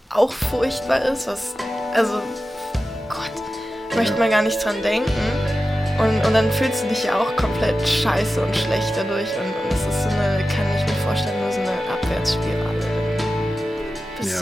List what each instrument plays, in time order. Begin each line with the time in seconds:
0.41 twelve-string acoustic guitar G3 B3 D4 A4, kick, closed hi-hat
0.81 twelve-string acoustic guitar G3 B3 D4 A4, closed hi-hat
1.00 twelve-string acoustic guitar B3 D4 A4
1.20 closed hi-hat
1.38 twelve-string acoustic guitar B3 D4 A4
1.59 twelve-string acoustic guitar G3 B3 D4 A4, cross-stick, closed hi-hat
1.96 twelve-string acoustic guitar G3 B3 D4 A4, closed hi-hat
2.17 twelve-string acoustic guitar B3 D4 A4
2.35 closed hi-hat
2.54 twelve-string acoustic guitar B3 D4 A4
2.73 twelve-string acoustic guitar A2 D3 A3 E4 A4, kick, closed hi-hat
3.12 twelve-string acoustic guitar D3 A3 E4 A4, closed hi-hat
3.32 twelve-string acoustic guitar A3 E4 A4
3.53 closed hi-hat
3.71 twelve-string acoustic guitar A3 E4 A4
3.90 twelve-string acoustic guitar A2 D3 A3 E4 A4, lead electric guitar C#5, cross-stick, closed hi-hat
4.28 twelve-string acoustic guitar D3 A3 E4 A4, closed hi-hat
4.48 twelve-string acoustic guitar A3 E4 A4
4.68 lead electric guitar B4, closed hi-hat
4.88 twelve-string acoustic guitar A3 E4 A4
5.07 fingered electric bass G1, twelve-string acoustic guitar G3 B3 D4 A4, kick, crash
5.46 overdriven electric guitar D4, lead electric guitar D5, closed hi-hat
5.84 twelve-string acoustic guitar G3 B3 D4, closed hi-hat
5.88 twelve-string acoustic guitar A4
6.17 lead electric guitar B4
6.23 twelve-string acoustic guitar G3 B3 D4 A4, lead electric guitar C#5, snare, closed hi-hat
6.62 overdriven electric guitar B3, lead electric guitar B4, closed hi-hat
7.01 twelve-string acoustic guitar B3 D4 A4, closed hi-hat
7.39 fingered electric bass A1, twelve-string acoustic guitar A2 D3 D4 E4 A4, lead electric guitar A4, kick, closed hi-hat
7.78 overdriven electric guitar D4, closed hi-hat
8.15 twelve-string acoustic guitar D3 D4 E4, closed hi-hat
8.20 twelve-string acoustic guitar A4
8.54 twelve-string acoustic guitar A2 D3 D4 E4 A4, lead electric guitar C#5, snare, closed hi-hat
8.94 overdriven electric guitar E4, closed hi-hat
9.32 twelve-string acoustic guitar E4 A4, closed hi-hat
9.36 twelve-string acoustic guitar D4, lead electric guitar B4
9.71 fingered electric bass G1, twelve-string acoustic guitar G3 B3 D4 A4, kick, closed hi-hat
10.09 overdriven electric guitar D4, lead electric guitar D5, closed hi-hat
10.47 twelve-string acoustic guitar G3 B3 D4 A4, closed hi-hat
10.87 twelve-string acoustic guitar G3 B3 D4 A4, lead electric guitar C#5, snare, closed hi-hat
11.26 overdriven electric guitar B3, lead electric guitar B4, closed hi-hat
11.65 twelve-string acoustic guitar B3 D4 A4, closed hi-hat
12.02 fingered electric bass A1, twelve-string acoustic guitar A2 D3 D4 E4 A4, lead electric guitar A4, kick, closed hi-hat
12.42 overdriven electric guitar D4, closed hi-hat
12.79 twelve-string acoustic guitar D3 D4 E4 A4, closed hi-hat
13.18 twelve-string acoustic guitar A2 D3 D4 E4 A4, snare, closed hi-hat
13.57 overdriven electric guitar E4, closed hi-hat
13.95 twelve-string acoustic guitar D4 E4 A4, closed hi-hat